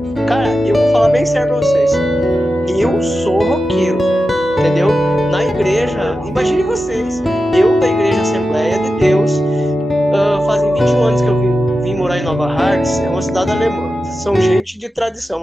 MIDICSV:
0, 0, Header, 1, 2, 480
1, 0, Start_track
1, 0, Key_signature, 3, "major"
1, 0, Tempo, 591133
1, 127, Time_signature, 6, 3, 24, 8
1, 11856, End_track
2, 0, Start_track
2, 0, Title_t, "Steel-string acoustic guitar"
2, 0, Program_c, 0, 25
2, 0, Note_on_c, 0, 40, 76
2, 0, Note_on_c, 0, 56, 56
2, 0, Note_on_c, 0, 59, 43
2, 97, Note_off_c, 0, 56, 0
2, 126, Note_on_c, 0, 45, 74
2, 127, Note_off_c, 0, 40, 0
2, 129, Note_off_c, 0, 59, 0
2, 132, Note_on_c, 0, 61, 50
2, 138, Note_on_c, 0, 64, 45
2, 146, Note_on_c, 0, 69, 49
2, 357, Note_off_c, 0, 69, 0
2, 367, Note_on_c, 0, 69, 92
2, 606, Note_on_c, 0, 74, 112
2, 819, Note_off_c, 0, 61, 0
2, 843, Note_on_c, 0, 50, 69
2, 844, Note_off_c, 0, 45, 0
2, 845, Note_off_c, 0, 69, 0
2, 867, Note_off_c, 0, 64, 0
2, 1312, Note_off_c, 0, 74, 0
2, 1316, Note_on_c, 0, 73, 94
2, 1559, Note_off_c, 0, 73, 0
2, 1559, Note_on_c, 0, 40, 74
2, 1562, Note_off_c, 0, 50, 0
2, 1573, Note_on_c, 0, 71, 104
2, 1808, Note_on_c, 0, 66, 48
2, 2256, Note_off_c, 0, 66, 0
2, 2269, Note_off_c, 0, 40, 0
2, 2279, Note_on_c, 0, 40, 72
2, 2287, Note_on_c, 0, 59, 50
2, 2294, Note_on_c, 0, 64, 47
2, 2517, Note_off_c, 0, 64, 0
2, 2527, Note_on_c, 0, 64, 48
2, 2755, Note_off_c, 0, 71, 0
2, 2764, Note_on_c, 0, 71, 91
2, 2974, Note_off_c, 0, 59, 0
2, 2975, Note_off_c, 0, 64, 0
2, 2999, Note_off_c, 0, 40, 0
2, 3002, Note_on_c, 0, 54, 72
2, 3245, Note_on_c, 0, 73, 100
2, 3475, Note_off_c, 0, 71, 0
2, 3482, Note_off_c, 0, 73, 0
2, 3485, Note_on_c, 0, 71, 101
2, 3692, Note_off_c, 0, 54, 0
2, 3713, Note_on_c, 0, 69, 88
2, 3722, Note_off_c, 0, 71, 0
2, 3723, Note_on_c, 0, 50, 72
2, 3968, Note_on_c, 0, 71, 96
2, 4196, Note_off_c, 0, 69, 0
2, 4207, Note_on_c, 0, 69, 87
2, 4441, Note_off_c, 0, 50, 0
2, 4441, Note_on_c, 0, 40, 73
2, 4443, Note_off_c, 0, 69, 0
2, 4444, Note_off_c, 0, 71, 0
2, 4456, Note_on_c, 0, 68, 80
2, 4499, Note_off_c, 0, 68, 0
2, 4503, Note_on_c, 0, 66, 67
2, 4557, Note_off_c, 0, 66, 0
2, 4564, Note_on_c, 0, 68, 83
2, 5159, Note_on_c, 0, 56, 62
2, 5164, Note_off_c, 0, 68, 0
2, 5172, Note_on_c, 0, 66, 83
2, 5637, Note_off_c, 0, 66, 0
2, 5641, Note_on_c, 0, 59, 45
2, 5850, Note_off_c, 0, 56, 0
2, 5879, Note_on_c, 0, 45, 74
2, 5880, Note_off_c, 0, 40, 0
2, 5880, Note_off_c, 0, 59, 0
2, 5894, Note_on_c, 0, 64, 93
2, 6114, Note_on_c, 0, 66, 86
2, 6345, Note_off_c, 0, 66, 0
2, 6348, Note_on_c, 0, 68, 94
2, 6586, Note_off_c, 0, 64, 0
2, 6589, Note_on_c, 0, 69, 107
2, 6597, Note_on_c, 0, 57, 64
2, 6834, Note_off_c, 0, 68, 0
2, 6845, Note_on_c, 0, 64, 42
2, 7074, Note_off_c, 0, 64, 0
2, 7077, Note_on_c, 0, 68, 96
2, 7290, Note_off_c, 0, 57, 0
2, 7315, Note_off_c, 0, 69, 0
2, 7316, Note_off_c, 0, 68, 0
2, 7319, Note_on_c, 0, 50, 72
2, 7319, Note_on_c, 0, 66, 91
2, 7320, Note_off_c, 0, 45, 0
2, 8041, Note_on_c, 0, 62, 62
2, 8292, Note_on_c, 0, 69, 45
2, 8732, Note_off_c, 0, 62, 0
2, 8738, Note_off_c, 0, 69, 0
2, 8758, Note_on_c, 0, 47, 74
2, 8760, Note_off_c, 0, 66, 0
2, 8768, Note_on_c, 0, 62, 62
2, 8771, Note_on_c, 0, 66, 64
2, 8777, Note_on_c, 0, 71, 73
2, 9001, Note_off_c, 0, 66, 0
2, 9010, Note_on_c, 0, 66, 56
2, 9473, Note_off_c, 0, 47, 0
2, 9482, Note_on_c, 0, 47, 61
2, 9718, Note_off_c, 0, 47, 0
2, 9721, Note_on_c, 0, 49, 57
2, 9962, Note_off_c, 0, 49, 0
2, 9962, Note_off_c, 0, 50, 0
2, 9970, Note_on_c, 0, 50, 59
2, 10177, Note_off_c, 0, 62, 0
2, 10178, Note_off_c, 0, 66, 0
2, 10181, Note_off_c, 0, 71, 0
2, 10206, Note_off_c, 0, 50, 0
2, 10208, Note_on_c, 0, 40, 73
2, 10217, Note_on_c, 0, 61, 63
2, 10220, Note_on_c, 0, 64, 56
2, 10226, Note_on_c, 0, 69, 66
2, 10444, Note_off_c, 0, 64, 0
2, 10448, Note_on_c, 0, 64, 54
2, 10901, Note_off_c, 0, 61, 0
2, 10906, Note_off_c, 0, 69, 0
2, 10908, Note_off_c, 0, 40, 0
2, 10917, Note_on_c, 0, 40, 66
2, 10939, Note_off_c, 0, 64, 0
2, 10942, Note_on_c, 0, 68, 90
2, 11640, Note_off_c, 0, 40, 0
2, 11640, Note_on_c, 0, 45, 74
2, 11651, Note_off_c, 0, 68, 0
2, 11654, Note_on_c, 0, 66, 90
2, 11856, Note_off_c, 0, 45, 0
2, 11856, Note_off_c, 0, 66, 0
2, 11856, End_track
0, 0, End_of_file